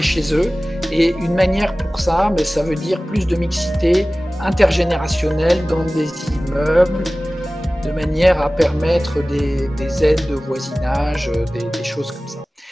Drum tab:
CC |x-----------------------------------------------|------------------------------------------------|------------------------------------------------|------------------------------------------------|
HH |x--x--x--x--x--x--o--x--x--x--x-----x--x--o-----|x--x--x--x--x--x--o--x--x--x--x-----x--x--o-----|x--x--x--x--x--x--o--x--x--x--x-----x--x--o-----|x--x--x--x--x--x--x--x--x--x--x-x-x-x--x--o-----|
SD |------------o--------------r-----r--o-----------|------------o--------------r-----r--o-----------|------------o--------------r-----r--o-----------|------------o--------------r--------o-----------|
BD |o--------------------o-----o--o-----------------|o--------o-----------o--o-----o-----------------|o--------------------o-----o--o-----------------|o--------o-----------o--o-----o-----------------|